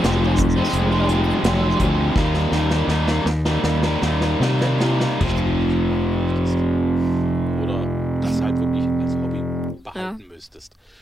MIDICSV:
0, 0, Header, 1, 5, 480
1, 0, Start_track
1, 0, Key_signature, -4, "minor"
1, 0, Tempo, 705882
1, 1460, Time_signature, 4, 2, 24, 8
1, 1461, Tempo, 753769
1, 2901, Tempo, 813008
1, 6701, End_track
2, 0, Start_track
2, 0, Title_t, "Overdriven electric guitar"
2, 0, Program_c, 0, 29
2, 27, Note_on_c, 0, 41, 78
2, 33, Note_on_c, 0, 48, 78
2, 35, Note_on_c, 0, 53, 91
2, 41, Note_on_c, 0, 56, 85
2, 44, Note_on_c, 0, 60, 84
2, 145, Note_off_c, 0, 60, 0
2, 153, Note_on_c, 0, 60, 55
2, 154, Note_off_c, 0, 56, 0
2, 160, Note_off_c, 0, 53, 0
2, 163, Note_on_c, 0, 56, 59
2, 168, Note_on_c, 0, 53, 52
2, 259, Note_off_c, 0, 48, 0
2, 263, Note_off_c, 0, 53, 0
2, 263, Note_off_c, 0, 56, 0
2, 267, Note_off_c, 0, 60, 0
2, 377, Note_off_c, 0, 41, 0
2, 382, Note_on_c, 0, 60, 73
2, 393, Note_on_c, 0, 56, 62
2, 400, Note_on_c, 0, 53, 51
2, 611, Note_off_c, 0, 60, 0
2, 619, Note_off_c, 0, 56, 0
2, 620, Note_on_c, 0, 60, 69
2, 626, Note_off_c, 0, 53, 0
2, 627, Note_on_c, 0, 56, 59
2, 634, Note_on_c, 0, 53, 59
2, 740, Note_off_c, 0, 53, 0
2, 745, Note_on_c, 0, 48, 82
2, 747, Note_off_c, 0, 56, 0
2, 748, Note_on_c, 0, 53, 67
2, 752, Note_off_c, 0, 60, 0
2, 755, Note_on_c, 0, 56, 75
2, 760, Note_on_c, 0, 60, 73
2, 979, Note_off_c, 0, 48, 0
2, 983, Note_off_c, 0, 53, 0
2, 984, Note_on_c, 0, 41, 81
2, 987, Note_on_c, 0, 48, 74
2, 989, Note_off_c, 0, 56, 0
2, 990, Note_off_c, 0, 60, 0
2, 991, Note_on_c, 0, 53, 84
2, 997, Note_on_c, 0, 56, 86
2, 998, Note_on_c, 0, 60, 83
2, 1097, Note_off_c, 0, 60, 0
2, 1105, Note_on_c, 0, 60, 68
2, 1108, Note_off_c, 0, 56, 0
2, 1113, Note_off_c, 0, 53, 0
2, 1116, Note_on_c, 0, 56, 54
2, 1122, Note_on_c, 0, 53, 57
2, 1219, Note_off_c, 0, 48, 0
2, 1227, Note_off_c, 0, 53, 0
2, 1228, Note_on_c, 0, 48, 66
2, 1229, Note_off_c, 0, 56, 0
2, 1232, Note_off_c, 0, 60, 0
2, 1235, Note_on_c, 0, 53, 69
2, 1237, Note_on_c, 0, 56, 78
2, 1240, Note_on_c, 0, 60, 74
2, 1343, Note_off_c, 0, 41, 0
2, 1452, Note_off_c, 0, 48, 0
2, 1455, Note_off_c, 0, 53, 0
2, 1456, Note_off_c, 0, 56, 0
2, 1458, Note_off_c, 0, 60, 0
2, 1468, Note_on_c, 0, 51, 76
2, 1473, Note_on_c, 0, 55, 82
2, 1478, Note_on_c, 0, 58, 82
2, 1483, Note_on_c, 0, 63, 85
2, 1692, Note_off_c, 0, 51, 0
2, 1698, Note_off_c, 0, 55, 0
2, 1700, Note_off_c, 0, 58, 0
2, 1700, Note_on_c, 0, 51, 62
2, 1705, Note_on_c, 0, 55, 56
2, 1707, Note_off_c, 0, 63, 0
2, 1708, Note_on_c, 0, 58, 59
2, 1714, Note_on_c, 0, 63, 69
2, 1811, Note_off_c, 0, 63, 0
2, 1819, Note_on_c, 0, 63, 66
2, 1821, Note_off_c, 0, 58, 0
2, 1825, Note_off_c, 0, 55, 0
2, 1828, Note_on_c, 0, 58, 62
2, 1833, Note_on_c, 0, 55, 51
2, 1926, Note_off_c, 0, 51, 0
2, 1934, Note_off_c, 0, 55, 0
2, 1934, Note_on_c, 0, 51, 77
2, 1937, Note_off_c, 0, 58, 0
2, 1940, Note_off_c, 0, 63, 0
2, 1942, Note_on_c, 0, 55, 79
2, 1944, Note_on_c, 0, 58, 84
2, 1947, Note_on_c, 0, 63, 93
2, 2050, Note_off_c, 0, 63, 0
2, 2056, Note_off_c, 0, 58, 0
2, 2057, Note_on_c, 0, 63, 58
2, 2062, Note_off_c, 0, 55, 0
2, 2064, Note_on_c, 0, 58, 56
2, 2070, Note_on_c, 0, 55, 47
2, 2169, Note_off_c, 0, 51, 0
2, 2173, Note_off_c, 0, 55, 0
2, 2173, Note_off_c, 0, 58, 0
2, 2174, Note_off_c, 0, 63, 0
2, 2293, Note_on_c, 0, 63, 55
2, 2300, Note_on_c, 0, 58, 58
2, 2309, Note_on_c, 0, 55, 56
2, 2530, Note_off_c, 0, 63, 0
2, 2538, Note_on_c, 0, 63, 58
2, 2539, Note_off_c, 0, 58, 0
2, 2545, Note_off_c, 0, 55, 0
2, 2546, Note_on_c, 0, 58, 56
2, 2552, Note_on_c, 0, 55, 49
2, 2654, Note_off_c, 0, 55, 0
2, 2657, Note_on_c, 0, 51, 69
2, 2661, Note_off_c, 0, 58, 0
2, 2662, Note_on_c, 0, 55, 70
2, 2666, Note_off_c, 0, 63, 0
2, 2668, Note_on_c, 0, 58, 68
2, 2673, Note_on_c, 0, 63, 67
2, 2897, Note_off_c, 0, 51, 0
2, 2901, Note_off_c, 0, 55, 0
2, 2904, Note_on_c, 0, 51, 78
2, 2905, Note_off_c, 0, 58, 0
2, 2908, Note_off_c, 0, 63, 0
2, 2908, Note_on_c, 0, 55, 76
2, 2913, Note_on_c, 0, 58, 80
2, 2915, Note_on_c, 0, 63, 90
2, 3013, Note_off_c, 0, 63, 0
2, 3020, Note_on_c, 0, 63, 65
2, 3021, Note_off_c, 0, 58, 0
2, 3026, Note_off_c, 0, 55, 0
2, 3029, Note_on_c, 0, 58, 52
2, 3033, Note_on_c, 0, 55, 58
2, 3130, Note_off_c, 0, 51, 0
2, 3136, Note_off_c, 0, 55, 0
2, 3137, Note_on_c, 0, 51, 60
2, 3141, Note_off_c, 0, 58, 0
2, 3143, Note_on_c, 0, 55, 60
2, 3144, Note_off_c, 0, 63, 0
2, 3148, Note_on_c, 0, 58, 64
2, 3151, Note_on_c, 0, 63, 60
2, 3360, Note_off_c, 0, 51, 0
2, 3363, Note_off_c, 0, 55, 0
2, 3365, Note_off_c, 0, 58, 0
2, 3367, Note_off_c, 0, 63, 0
2, 3370, Note_on_c, 0, 41, 77
2, 3385, Note_on_c, 0, 48, 82
2, 3396, Note_on_c, 0, 53, 78
2, 6021, Note_off_c, 0, 41, 0
2, 6036, Note_off_c, 0, 48, 0
2, 6047, Note_off_c, 0, 53, 0
2, 6701, End_track
3, 0, Start_track
3, 0, Title_t, "Fingered electric bass"
3, 0, Program_c, 1, 33
3, 23, Note_on_c, 1, 29, 83
3, 413, Note_off_c, 1, 29, 0
3, 496, Note_on_c, 1, 29, 72
3, 892, Note_off_c, 1, 29, 0
3, 972, Note_on_c, 1, 29, 74
3, 1173, Note_off_c, 1, 29, 0
3, 1226, Note_on_c, 1, 38, 82
3, 1424, Note_off_c, 1, 38, 0
3, 1466, Note_on_c, 1, 39, 88
3, 1656, Note_off_c, 1, 39, 0
3, 1695, Note_on_c, 1, 39, 82
3, 1889, Note_off_c, 1, 39, 0
3, 1923, Note_on_c, 1, 39, 84
3, 2122, Note_off_c, 1, 39, 0
3, 2163, Note_on_c, 1, 39, 78
3, 2364, Note_off_c, 1, 39, 0
3, 2408, Note_on_c, 1, 39, 74
3, 2610, Note_off_c, 1, 39, 0
3, 2654, Note_on_c, 1, 39, 82
3, 2859, Note_off_c, 1, 39, 0
3, 2894, Note_on_c, 1, 48, 81
3, 3289, Note_off_c, 1, 48, 0
3, 3371, Note_on_c, 1, 29, 76
3, 5998, Note_off_c, 1, 29, 0
3, 6701, End_track
4, 0, Start_track
4, 0, Title_t, "Muted overdriven electric guitar strokes"
4, 268, Note_on_c, 9, 29, 44
4, 336, Note_off_c, 9, 29, 0
4, 2177, Note_on_c, 9, 29, 43
4, 2241, Note_off_c, 9, 29, 0
4, 6701, End_track
5, 0, Start_track
5, 0, Title_t, "Drums"
5, 27, Note_on_c, 9, 42, 56
5, 31, Note_on_c, 9, 38, 89
5, 95, Note_off_c, 9, 42, 0
5, 99, Note_off_c, 9, 38, 0
5, 258, Note_on_c, 9, 42, 55
5, 262, Note_on_c, 9, 36, 83
5, 326, Note_off_c, 9, 42, 0
5, 330, Note_off_c, 9, 36, 0
5, 499, Note_on_c, 9, 42, 62
5, 567, Note_off_c, 9, 42, 0
5, 741, Note_on_c, 9, 42, 56
5, 809, Note_off_c, 9, 42, 0
5, 982, Note_on_c, 9, 42, 56
5, 986, Note_on_c, 9, 38, 94
5, 1050, Note_off_c, 9, 42, 0
5, 1054, Note_off_c, 9, 38, 0
5, 1223, Note_on_c, 9, 36, 82
5, 1224, Note_on_c, 9, 42, 61
5, 1291, Note_off_c, 9, 36, 0
5, 1292, Note_off_c, 9, 42, 0
5, 1467, Note_on_c, 9, 36, 93
5, 1470, Note_on_c, 9, 38, 48
5, 1530, Note_off_c, 9, 36, 0
5, 1533, Note_off_c, 9, 38, 0
5, 1584, Note_on_c, 9, 38, 46
5, 1647, Note_off_c, 9, 38, 0
5, 1699, Note_on_c, 9, 38, 50
5, 1762, Note_off_c, 9, 38, 0
5, 1815, Note_on_c, 9, 38, 50
5, 1879, Note_off_c, 9, 38, 0
5, 1931, Note_on_c, 9, 38, 57
5, 1995, Note_off_c, 9, 38, 0
5, 2051, Note_on_c, 9, 38, 55
5, 2115, Note_off_c, 9, 38, 0
5, 2169, Note_on_c, 9, 38, 63
5, 2233, Note_off_c, 9, 38, 0
5, 2291, Note_on_c, 9, 38, 59
5, 2354, Note_off_c, 9, 38, 0
5, 2410, Note_on_c, 9, 38, 69
5, 2473, Note_off_c, 9, 38, 0
5, 2530, Note_on_c, 9, 38, 64
5, 2594, Note_off_c, 9, 38, 0
5, 2654, Note_on_c, 9, 38, 66
5, 2718, Note_off_c, 9, 38, 0
5, 2775, Note_on_c, 9, 38, 57
5, 2839, Note_off_c, 9, 38, 0
5, 2907, Note_on_c, 9, 38, 74
5, 2966, Note_off_c, 9, 38, 0
5, 3018, Note_on_c, 9, 38, 55
5, 3077, Note_off_c, 9, 38, 0
5, 3134, Note_on_c, 9, 38, 84
5, 3193, Note_off_c, 9, 38, 0
5, 3252, Note_on_c, 9, 38, 62
5, 3311, Note_off_c, 9, 38, 0
5, 3372, Note_on_c, 9, 36, 74
5, 3373, Note_on_c, 9, 43, 80
5, 3373, Note_on_c, 9, 52, 68
5, 3431, Note_off_c, 9, 36, 0
5, 3432, Note_off_c, 9, 43, 0
5, 3432, Note_off_c, 9, 52, 0
5, 6701, End_track
0, 0, End_of_file